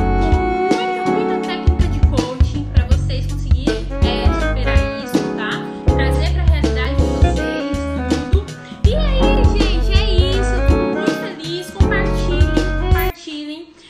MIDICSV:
0, 0, Header, 1, 5, 480
1, 0, Start_track
1, 0, Tempo, 740741
1, 1888, Time_signature, 4, 2, 24, 8
1, 8491, End_track
2, 0, Start_track
2, 0, Title_t, "Tenor saxophone"
2, 0, Program_c, 0, 66
2, 0, Note_on_c, 0, 66, 114
2, 1416, Note_off_c, 0, 66, 0
2, 2380, Note_on_c, 0, 57, 90
2, 2445, Note_off_c, 0, 57, 0
2, 2529, Note_on_c, 0, 61, 89
2, 2768, Note_on_c, 0, 64, 107
2, 2778, Note_off_c, 0, 61, 0
2, 2853, Note_off_c, 0, 64, 0
2, 2859, Note_on_c, 0, 63, 95
2, 2924, Note_off_c, 0, 63, 0
2, 3018, Note_on_c, 0, 61, 99
2, 3256, Note_on_c, 0, 59, 78
2, 3266, Note_off_c, 0, 61, 0
2, 3487, Note_off_c, 0, 59, 0
2, 4297, Note_on_c, 0, 57, 94
2, 4449, Note_on_c, 0, 61, 85
2, 4459, Note_off_c, 0, 57, 0
2, 4684, Note_off_c, 0, 61, 0
2, 4688, Note_on_c, 0, 65, 100
2, 4727, Note_off_c, 0, 65, 0
2, 4777, Note_on_c, 0, 63, 95
2, 4928, Note_on_c, 0, 61, 91
2, 4938, Note_off_c, 0, 63, 0
2, 5171, Note_on_c, 0, 59, 80
2, 5180, Note_off_c, 0, 61, 0
2, 5404, Note_off_c, 0, 59, 0
2, 6222, Note_on_c, 0, 56, 82
2, 6306, Note_on_c, 0, 59, 60
2, 6316, Note_off_c, 0, 56, 0
2, 6368, Note_on_c, 0, 57, 80
2, 6377, Note_off_c, 0, 59, 0
2, 6614, Note_on_c, 0, 61, 91
2, 6623, Note_off_c, 0, 57, 0
2, 6700, Note_on_c, 0, 59, 94
2, 6710, Note_off_c, 0, 61, 0
2, 6852, Note_on_c, 0, 61, 96
2, 6861, Note_off_c, 0, 59, 0
2, 7085, Note_off_c, 0, 61, 0
2, 7093, Note_on_c, 0, 63, 93
2, 7309, Note_off_c, 0, 63, 0
2, 7658, Note_on_c, 0, 61, 86
2, 7951, Note_off_c, 0, 61, 0
2, 7975, Note_on_c, 0, 63, 84
2, 8303, Note_on_c, 0, 66, 107
2, 8312, Note_off_c, 0, 63, 0
2, 8491, Note_off_c, 0, 66, 0
2, 8491, End_track
3, 0, Start_track
3, 0, Title_t, "Upright piano"
3, 0, Program_c, 1, 0
3, 0, Note_on_c, 1, 54, 64
3, 0, Note_on_c, 1, 57, 61
3, 0, Note_on_c, 1, 61, 65
3, 0, Note_on_c, 1, 63, 62
3, 0, Note_on_c, 1, 69, 70
3, 651, Note_off_c, 1, 54, 0
3, 654, Note_off_c, 1, 57, 0
3, 656, Note_off_c, 1, 61, 0
3, 659, Note_off_c, 1, 63, 0
3, 660, Note_off_c, 1, 69, 0
3, 679, Note_on_c, 1, 54, 78
3, 684, Note_on_c, 1, 57, 73
3, 689, Note_on_c, 1, 61, 72
3, 694, Note_on_c, 1, 63, 69
3, 699, Note_on_c, 1, 68, 67
3, 742, Note_on_c, 1, 69, 89
3, 746, Note_off_c, 1, 68, 0
3, 1368, Note_off_c, 1, 54, 0
3, 1370, Note_off_c, 1, 57, 0
3, 1373, Note_off_c, 1, 61, 0
3, 1375, Note_off_c, 1, 63, 0
3, 1399, Note_off_c, 1, 69, 0
3, 2599, Note_on_c, 1, 54, 62
3, 2603, Note_on_c, 1, 57, 59
3, 2607, Note_on_c, 1, 61, 58
3, 2613, Note_on_c, 1, 63, 55
3, 2619, Note_on_c, 1, 68, 64
3, 2790, Note_off_c, 1, 54, 0
3, 2791, Note_off_c, 1, 57, 0
3, 2794, Note_off_c, 1, 61, 0
3, 2797, Note_off_c, 1, 63, 0
3, 2799, Note_off_c, 1, 68, 0
3, 3321, Note_on_c, 1, 54, 59
3, 3324, Note_on_c, 1, 57, 49
3, 3331, Note_on_c, 1, 61, 55
3, 3336, Note_on_c, 1, 63, 57
3, 3340, Note_on_c, 1, 68, 73
3, 3799, Note_on_c, 1, 53, 77
3, 3800, Note_off_c, 1, 61, 0
3, 3804, Note_off_c, 1, 54, 0
3, 3805, Note_off_c, 1, 63, 0
3, 3805, Note_on_c, 1, 59, 71
3, 3806, Note_off_c, 1, 57, 0
3, 3810, Note_off_c, 1, 68, 0
3, 3810, Note_on_c, 1, 61, 70
3, 3814, Note_on_c, 1, 63, 66
3, 3820, Note_on_c, 1, 68, 89
3, 3990, Note_off_c, 1, 53, 0
3, 3993, Note_off_c, 1, 59, 0
3, 3995, Note_off_c, 1, 61, 0
3, 3997, Note_off_c, 1, 63, 0
3, 4000, Note_off_c, 1, 68, 0
3, 4524, Note_on_c, 1, 53, 64
3, 4526, Note_on_c, 1, 59, 62
3, 4533, Note_on_c, 1, 61, 58
3, 4538, Note_on_c, 1, 63, 60
3, 4543, Note_on_c, 1, 68, 65
3, 4886, Note_off_c, 1, 53, 0
3, 4887, Note_off_c, 1, 59, 0
3, 4890, Note_off_c, 1, 61, 0
3, 4893, Note_off_c, 1, 63, 0
3, 4896, Note_off_c, 1, 68, 0
3, 5958, Note_on_c, 1, 54, 85
3, 5965, Note_on_c, 1, 57, 86
3, 5968, Note_on_c, 1, 61, 79
3, 5974, Note_on_c, 1, 63, 88
3, 5979, Note_on_c, 1, 68, 93
3, 6149, Note_off_c, 1, 54, 0
3, 6152, Note_off_c, 1, 57, 0
3, 6154, Note_off_c, 1, 61, 0
3, 6157, Note_off_c, 1, 63, 0
3, 6160, Note_off_c, 1, 68, 0
3, 6918, Note_on_c, 1, 54, 65
3, 6922, Note_on_c, 1, 57, 63
3, 6928, Note_on_c, 1, 61, 60
3, 6933, Note_on_c, 1, 63, 63
3, 6940, Note_on_c, 1, 69, 82
3, 7283, Note_off_c, 1, 54, 0
3, 7285, Note_off_c, 1, 57, 0
3, 7288, Note_off_c, 1, 61, 0
3, 7290, Note_off_c, 1, 63, 0
3, 7294, Note_off_c, 1, 69, 0
3, 7644, Note_on_c, 1, 54, 73
3, 7646, Note_on_c, 1, 57, 62
3, 7652, Note_on_c, 1, 61, 66
3, 7657, Note_on_c, 1, 63, 65
3, 7663, Note_on_c, 1, 69, 82
3, 8330, Note_off_c, 1, 54, 0
3, 8331, Note_off_c, 1, 57, 0
3, 8334, Note_off_c, 1, 61, 0
3, 8336, Note_off_c, 1, 63, 0
3, 8340, Note_off_c, 1, 69, 0
3, 8491, End_track
4, 0, Start_track
4, 0, Title_t, "Upright bass"
4, 0, Program_c, 2, 32
4, 0, Note_on_c, 2, 30, 99
4, 152, Note_off_c, 2, 30, 0
4, 208, Note_on_c, 2, 33, 78
4, 322, Note_off_c, 2, 33, 0
4, 1162, Note_on_c, 2, 30, 91
4, 1279, Note_off_c, 2, 30, 0
4, 1314, Note_on_c, 2, 32, 79
4, 1384, Note_off_c, 2, 32, 0
4, 1557, Note_on_c, 2, 33, 84
4, 1626, Note_off_c, 2, 33, 0
4, 1644, Note_on_c, 2, 31, 90
4, 1829, Note_off_c, 2, 31, 0
4, 1888, Note_on_c, 2, 30, 92
4, 2732, Note_off_c, 2, 30, 0
4, 2756, Note_on_c, 2, 32, 84
4, 3122, Note_off_c, 2, 32, 0
4, 3809, Note_on_c, 2, 37, 101
4, 4653, Note_off_c, 2, 37, 0
4, 4675, Note_on_c, 2, 35, 88
4, 4745, Note_off_c, 2, 35, 0
4, 5007, Note_on_c, 2, 39, 83
4, 5304, Note_off_c, 2, 39, 0
4, 5730, Note_on_c, 2, 30, 116
4, 6573, Note_off_c, 2, 30, 0
4, 6599, Note_on_c, 2, 32, 96
4, 6964, Note_off_c, 2, 32, 0
4, 7650, Note_on_c, 2, 30, 106
4, 8491, Note_off_c, 2, 30, 0
4, 8491, End_track
5, 0, Start_track
5, 0, Title_t, "Drums"
5, 114, Note_on_c, 9, 82, 37
5, 130, Note_on_c, 9, 38, 35
5, 179, Note_off_c, 9, 82, 0
5, 195, Note_off_c, 9, 38, 0
5, 208, Note_on_c, 9, 36, 86
5, 209, Note_on_c, 9, 82, 44
5, 215, Note_on_c, 9, 42, 71
5, 273, Note_off_c, 9, 36, 0
5, 274, Note_off_c, 9, 82, 0
5, 280, Note_off_c, 9, 42, 0
5, 360, Note_on_c, 9, 82, 42
5, 425, Note_off_c, 9, 82, 0
5, 445, Note_on_c, 9, 63, 42
5, 445, Note_on_c, 9, 82, 58
5, 458, Note_on_c, 9, 42, 91
5, 460, Note_on_c, 9, 38, 112
5, 509, Note_off_c, 9, 63, 0
5, 509, Note_off_c, 9, 82, 0
5, 523, Note_off_c, 9, 42, 0
5, 525, Note_off_c, 9, 38, 0
5, 598, Note_on_c, 9, 82, 52
5, 663, Note_off_c, 9, 82, 0
5, 686, Note_on_c, 9, 42, 79
5, 692, Note_on_c, 9, 63, 50
5, 692, Note_on_c, 9, 64, 57
5, 692, Note_on_c, 9, 82, 43
5, 751, Note_off_c, 9, 42, 0
5, 756, Note_off_c, 9, 63, 0
5, 756, Note_off_c, 9, 64, 0
5, 756, Note_off_c, 9, 82, 0
5, 829, Note_on_c, 9, 82, 48
5, 894, Note_off_c, 9, 82, 0
5, 925, Note_on_c, 9, 82, 61
5, 927, Note_on_c, 9, 42, 80
5, 989, Note_off_c, 9, 82, 0
5, 992, Note_off_c, 9, 42, 0
5, 1078, Note_on_c, 9, 82, 53
5, 1084, Note_on_c, 9, 36, 96
5, 1143, Note_off_c, 9, 82, 0
5, 1148, Note_off_c, 9, 36, 0
5, 1162, Note_on_c, 9, 36, 74
5, 1170, Note_on_c, 9, 42, 77
5, 1170, Note_on_c, 9, 63, 52
5, 1170, Note_on_c, 9, 82, 48
5, 1227, Note_off_c, 9, 36, 0
5, 1235, Note_off_c, 9, 42, 0
5, 1235, Note_off_c, 9, 63, 0
5, 1235, Note_off_c, 9, 82, 0
5, 1314, Note_on_c, 9, 36, 95
5, 1319, Note_on_c, 9, 63, 65
5, 1319, Note_on_c, 9, 82, 51
5, 1379, Note_off_c, 9, 36, 0
5, 1384, Note_off_c, 9, 63, 0
5, 1384, Note_off_c, 9, 82, 0
5, 1406, Note_on_c, 9, 42, 100
5, 1412, Note_on_c, 9, 64, 68
5, 1412, Note_on_c, 9, 82, 71
5, 1414, Note_on_c, 9, 38, 105
5, 1471, Note_off_c, 9, 42, 0
5, 1476, Note_off_c, 9, 64, 0
5, 1476, Note_off_c, 9, 82, 0
5, 1479, Note_off_c, 9, 38, 0
5, 1557, Note_on_c, 9, 36, 100
5, 1562, Note_on_c, 9, 82, 46
5, 1622, Note_off_c, 9, 36, 0
5, 1627, Note_off_c, 9, 82, 0
5, 1649, Note_on_c, 9, 42, 74
5, 1655, Note_on_c, 9, 64, 64
5, 1655, Note_on_c, 9, 82, 46
5, 1713, Note_off_c, 9, 42, 0
5, 1720, Note_off_c, 9, 64, 0
5, 1720, Note_off_c, 9, 82, 0
5, 1794, Note_on_c, 9, 36, 112
5, 1806, Note_on_c, 9, 63, 57
5, 1806, Note_on_c, 9, 82, 41
5, 1858, Note_off_c, 9, 36, 0
5, 1871, Note_off_c, 9, 63, 0
5, 1871, Note_off_c, 9, 82, 0
5, 1888, Note_on_c, 9, 36, 97
5, 1889, Note_on_c, 9, 42, 83
5, 1890, Note_on_c, 9, 82, 54
5, 1953, Note_off_c, 9, 36, 0
5, 1954, Note_off_c, 9, 42, 0
5, 1955, Note_off_c, 9, 82, 0
5, 2035, Note_on_c, 9, 82, 40
5, 2099, Note_off_c, 9, 82, 0
5, 2131, Note_on_c, 9, 82, 43
5, 2132, Note_on_c, 9, 42, 65
5, 2196, Note_off_c, 9, 82, 0
5, 2197, Note_off_c, 9, 42, 0
5, 2276, Note_on_c, 9, 36, 90
5, 2284, Note_on_c, 9, 82, 43
5, 2341, Note_off_c, 9, 36, 0
5, 2349, Note_off_c, 9, 82, 0
5, 2369, Note_on_c, 9, 63, 38
5, 2369, Note_on_c, 9, 82, 56
5, 2378, Note_on_c, 9, 42, 79
5, 2380, Note_on_c, 9, 38, 118
5, 2434, Note_off_c, 9, 63, 0
5, 2434, Note_off_c, 9, 82, 0
5, 2442, Note_off_c, 9, 42, 0
5, 2445, Note_off_c, 9, 38, 0
5, 2526, Note_on_c, 9, 82, 47
5, 2590, Note_off_c, 9, 82, 0
5, 2605, Note_on_c, 9, 36, 81
5, 2605, Note_on_c, 9, 42, 83
5, 2615, Note_on_c, 9, 63, 57
5, 2615, Note_on_c, 9, 64, 48
5, 2615, Note_on_c, 9, 82, 37
5, 2670, Note_off_c, 9, 36, 0
5, 2670, Note_off_c, 9, 42, 0
5, 2679, Note_off_c, 9, 63, 0
5, 2679, Note_off_c, 9, 64, 0
5, 2679, Note_off_c, 9, 82, 0
5, 2755, Note_on_c, 9, 82, 43
5, 2757, Note_on_c, 9, 36, 79
5, 2820, Note_off_c, 9, 82, 0
5, 2822, Note_off_c, 9, 36, 0
5, 2851, Note_on_c, 9, 42, 76
5, 2856, Note_on_c, 9, 82, 58
5, 2916, Note_off_c, 9, 42, 0
5, 2921, Note_off_c, 9, 82, 0
5, 3003, Note_on_c, 9, 82, 57
5, 3068, Note_off_c, 9, 82, 0
5, 3082, Note_on_c, 9, 36, 84
5, 3091, Note_on_c, 9, 42, 65
5, 3092, Note_on_c, 9, 63, 51
5, 3092, Note_on_c, 9, 82, 45
5, 3147, Note_off_c, 9, 36, 0
5, 3156, Note_off_c, 9, 42, 0
5, 3157, Note_off_c, 9, 63, 0
5, 3157, Note_off_c, 9, 82, 0
5, 3236, Note_on_c, 9, 63, 64
5, 3236, Note_on_c, 9, 82, 45
5, 3301, Note_off_c, 9, 63, 0
5, 3301, Note_off_c, 9, 82, 0
5, 3328, Note_on_c, 9, 42, 98
5, 3331, Note_on_c, 9, 64, 67
5, 3331, Note_on_c, 9, 82, 66
5, 3336, Note_on_c, 9, 38, 123
5, 3393, Note_off_c, 9, 42, 0
5, 3396, Note_off_c, 9, 64, 0
5, 3396, Note_off_c, 9, 82, 0
5, 3401, Note_off_c, 9, 38, 0
5, 3483, Note_on_c, 9, 82, 44
5, 3547, Note_off_c, 9, 82, 0
5, 3572, Note_on_c, 9, 42, 76
5, 3572, Note_on_c, 9, 64, 58
5, 3572, Note_on_c, 9, 82, 43
5, 3636, Note_off_c, 9, 42, 0
5, 3636, Note_off_c, 9, 64, 0
5, 3636, Note_off_c, 9, 82, 0
5, 3724, Note_on_c, 9, 63, 58
5, 3724, Note_on_c, 9, 82, 41
5, 3789, Note_off_c, 9, 63, 0
5, 3789, Note_off_c, 9, 82, 0
5, 3810, Note_on_c, 9, 36, 107
5, 3813, Note_on_c, 9, 82, 53
5, 3814, Note_on_c, 9, 42, 86
5, 3875, Note_off_c, 9, 36, 0
5, 3877, Note_off_c, 9, 82, 0
5, 3879, Note_off_c, 9, 42, 0
5, 3955, Note_on_c, 9, 82, 37
5, 3972, Note_on_c, 9, 38, 33
5, 4020, Note_off_c, 9, 82, 0
5, 4037, Note_off_c, 9, 38, 0
5, 4053, Note_on_c, 9, 82, 42
5, 4055, Note_on_c, 9, 42, 66
5, 4118, Note_off_c, 9, 82, 0
5, 4120, Note_off_c, 9, 42, 0
5, 4197, Note_on_c, 9, 36, 92
5, 4200, Note_on_c, 9, 82, 45
5, 4261, Note_off_c, 9, 36, 0
5, 4265, Note_off_c, 9, 82, 0
5, 4287, Note_on_c, 9, 63, 39
5, 4287, Note_on_c, 9, 82, 61
5, 4298, Note_on_c, 9, 42, 94
5, 4301, Note_on_c, 9, 38, 118
5, 4352, Note_off_c, 9, 63, 0
5, 4352, Note_off_c, 9, 82, 0
5, 4363, Note_off_c, 9, 42, 0
5, 4366, Note_off_c, 9, 38, 0
5, 4443, Note_on_c, 9, 82, 47
5, 4508, Note_off_c, 9, 82, 0
5, 4525, Note_on_c, 9, 36, 83
5, 4525, Note_on_c, 9, 46, 65
5, 4530, Note_on_c, 9, 63, 54
5, 4530, Note_on_c, 9, 64, 56
5, 4530, Note_on_c, 9, 82, 37
5, 4590, Note_off_c, 9, 36, 0
5, 4590, Note_off_c, 9, 46, 0
5, 4594, Note_off_c, 9, 63, 0
5, 4594, Note_off_c, 9, 64, 0
5, 4594, Note_off_c, 9, 82, 0
5, 4675, Note_on_c, 9, 82, 42
5, 4676, Note_on_c, 9, 36, 100
5, 4739, Note_off_c, 9, 82, 0
5, 4741, Note_off_c, 9, 36, 0
5, 4767, Note_on_c, 9, 42, 78
5, 4770, Note_on_c, 9, 82, 58
5, 4832, Note_off_c, 9, 42, 0
5, 4835, Note_off_c, 9, 82, 0
5, 4919, Note_on_c, 9, 82, 54
5, 4984, Note_off_c, 9, 82, 0
5, 5010, Note_on_c, 9, 63, 45
5, 5010, Note_on_c, 9, 82, 48
5, 5014, Note_on_c, 9, 42, 66
5, 5075, Note_off_c, 9, 63, 0
5, 5075, Note_off_c, 9, 82, 0
5, 5079, Note_off_c, 9, 42, 0
5, 5159, Note_on_c, 9, 63, 64
5, 5159, Note_on_c, 9, 82, 44
5, 5224, Note_off_c, 9, 63, 0
5, 5224, Note_off_c, 9, 82, 0
5, 5251, Note_on_c, 9, 42, 105
5, 5252, Note_on_c, 9, 64, 62
5, 5252, Note_on_c, 9, 82, 63
5, 5259, Note_on_c, 9, 38, 114
5, 5315, Note_off_c, 9, 42, 0
5, 5317, Note_off_c, 9, 64, 0
5, 5317, Note_off_c, 9, 82, 0
5, 5324, Note_off_c, 9, 38, 0
5, 5399, Note_on_c, 9, 36, 101
5, 5401, Note_on_c, 9, 82, 42
5, 5464, Note_off_c, 9, 36, 0
5, 5466, Note_off_c, 9, 82, 0
5, 5493, Note_on_c, 9, 64, 59
5, 5493, Note_on_c, 9, 82, 44
5, 5494, Note_on_c, 9, 42, 74
5, 5557, Note_off_c, 9, 64, 0
5, 5557, Note_off_c, 9, 82, 0
5, 5559, Note_off_c, 9, 42, 0
5, 5645, Note_on_c, 9, 63, 60
5, 5645, Note_on_c, 9, 82, 44
5, 5710, Note_off_c, 9, 63, 0
5, 5710, Note_off_c, 9, 82, 0
5, 5731, Note_on_c, 9, 36, 105
5, 5732, Note_on_c, 9, 82, 62
5, 5733, Note_on_c, 9, 42, 88
5, 5795, Note_off_c, 9, 36, 0
5, 5797, Note_off_c, 9, 82, 0
5, 5798, Note_off_c, 9, 42, 0
5, 5879, Note_on_c, 9, 82, 47
5, 5944, Note_off_c, 9, 82, 0
5, 5973, Note_on_c, 9, 82, 43
5, 5976, Note_on_c, 9, 42, 72
5, 6038, Note_off_c, 9, 82, 0
5, 6040, Note_off_c, 9, 42, 0
5, 6117, Note_on_c, 9, 36, 100
5, 6118, Note_on_c, 9, 42, 49
5, 6121, Note_on_c, 9, 82, 40
5, 6182, Note_off_c, 9, 36, 0
5, 6182, Note_off_c, 9, 42, 0
5, 6186, Note_off_c, 9, 82, 0
5, 6210, Note_on_c, 9, 63, 43
5, 6210, Note_on_c, 9, 82, 60
5, 6220, Note_on_c, 9, 42, 95
5, 6223, Note_on_c, 9, 38, 109
5, 6275, Note_off_c, 9, 63, 0
5, 6275, Note_off_c, 9, 82, 0
5, 6285, Note_off_c, 9, 42, 0
5, 6287, Note_off_c, 9, 38, 0
5, 6362, Note_on_c, 9, 82, 53
5, 6427, Note_off_c, 9, 82, 0
5, 6447, Note_on_c, 9, 36, 84
5, 6451, Note_on_c, 9, 42, 79
5, 6454, Note_on_c, 9, 63, 52
5, 6454, Note_on_c, 9, 64, 55
5, 6454, Note_on_c, 9, 82, 36
5, 6512, Note_off_c, 9, 36, 0
5, 6515, Note_off_c, 9, 42, 0
5, 6518, Note_off_c, 9, 63, 0
5, 6518, Note_off_c, 9, 64, 0
5, 6518, Note_off_c, 9, 82, 0
5, 6594, Note_on_c, 9, 82, 49
5, 6598, Note_on_c, 9, 36, 87
5, 6659, Note_off_c, 9, 82, 0
5, 6663, Note_off_c, 9, 36, 0
5, 6688, Note_on_c, 9, 42, 88
5, 6695, Note_on_c, 9, 82, 60
5, 6752, Note_off_c, 9, 42, 0
5, 6760, Note_off_c, 9, 82, 0
5, 6843, Note_on_c, 9, 82, 59
5, 6908, Note_off_c, 9, 82, 0
5, 6923, Note_on_c, 9, 36, 85
5, 6933, Note_on_c, 9, 42, 64
5, 6936, Note_on_c, 9, 63, 45
5, 6936, Note_on_c, 9, 82, 50
5, 6988, Note_off_c, 9, 36, 0
5, 6998, Note_off_c, 9, 42, 0
5, 7001, Note_off_c, 9, 63, 0
5, 7001, Note_off_c, 9, 82, 0
5, 7082, Note_on_c, 9, 63, 67
5, 7082, Note_on_c, 9, 82, 47
5, 7147, Note_off_c, 9, 63, 0
5, 7147, Note_off_c, 9, 82, 0
5, 7169, Note_on_c, 9, 42, 97
5, 7175, Note_on_c, 9, 64, 62
5, 7175, Note_on_c, 9, 82, 66
5, 7177, Note_on_c, 9, 38, 127
5, 7233, Note_off_c, 9, 42, 0
5, 7240, Note_off_c, 9, 64, 0
5, 7240, Note_off_c, 9, 82, 0
5, 7242, Note_off_c, 9, 38, 0
5, 7323, Note_on_c, 9, 82, 45
5, 7388, Note_off_c, 9, 82, 0
5, 7412, Note_on_c, 9, 42, 79
5, 7414, Note_on_c, 9, 64, 66
5, 7414, Note_on_c, 9, 82, 44
5, 7477, Note_off_c, 9, 42, 0
5, 7479, Note_off_c, 9, 64, 0
5, 7479, Note_off_c, 9, 82, 0
5, 7571, Note_on_c, 9, 63, 58
5, 7571, Note_on_c, 9, 82, 44
5, 7636, Note_off_c, 9, 63, 0
5, 7636, Note_off_c, 9, 82, 0
5, 7649, Note_on_c, 9, 36, 113
5, 7650, Note_on_c, 9, 42, 91
5, 7657, Note_on_c, 9, 82, 57
5, 7714, Note_off_c, 9, 36, 0
5, 7715, Note_off_c, 9, 42, 0
5, 7722, Note_off_c, 9, 82, 0
5, 7798, Note_on_c, 9, 82, 40
5, 7805, Note_on_c, 9, 38, 34
5, 7863, Note_off_c, 9, 82, 0
5, 7870, Note_off_c, 9, 38, 0
5, 7891, Note_on_c, 9, 42, 72
5, 7892, Note_on_c, 9, 82, 46
5, 7956, Note_off_c, 9, 42, 0
5, 7956, Note_off_c, 9, 82, 0
5, 8036, Note_on_c, 9, 42, 57
5, 8037, Note_on_c, 9, 36, 95
5, 8038, Note_on_c, 9, 82, 42
5, 8101, Note_off_c, 9, 42, 0
5, 8102, Note_off_c, 9, 36, 0
5, 8103, Note_off_c, 9, 82, 0
5, 8123, Note_on_c, 9, 63, 40
5, 8123, Note_on_c, 9, 82, 61
5, 8140, Note_on_c, 9, 42, 96
5, 8143, Note_on_c, 9, 38, 113
5, 8188, Note_off_c, 9, 63, 0
5, 8188, Note_off_c, 9, 82, 0
5, 8205, Note_off_c, 9, 42, 0
5, 8207, Note_off_c, 9, 38, 0
5, 8274, Note_on_c, 9, 82, 51
5, 8339, Note_off_c, 9, 82, 0
5, 8364, Note_on_c, 9, 63, 53
5, 8364, Note_on_c, 9, 64, 51
5, 8364, Note_on_c, 9, 82, 38
5, 8366, Note_on_c, 9, 36, 88
5, 8368, Note_on_c, 9, 46, 56
5, 8429, Note_off_c, 9, 63, 0
5, 8429, Note_off_c, 9, 64, 0
5, 8429, Note_off_c, 9, 82, 0
5, 8431, Note_off_c, 9, 36, 0
5, 8432, Note_off_c, 9, 46, 0
5, 8491, End_track
0, 0, End_of_file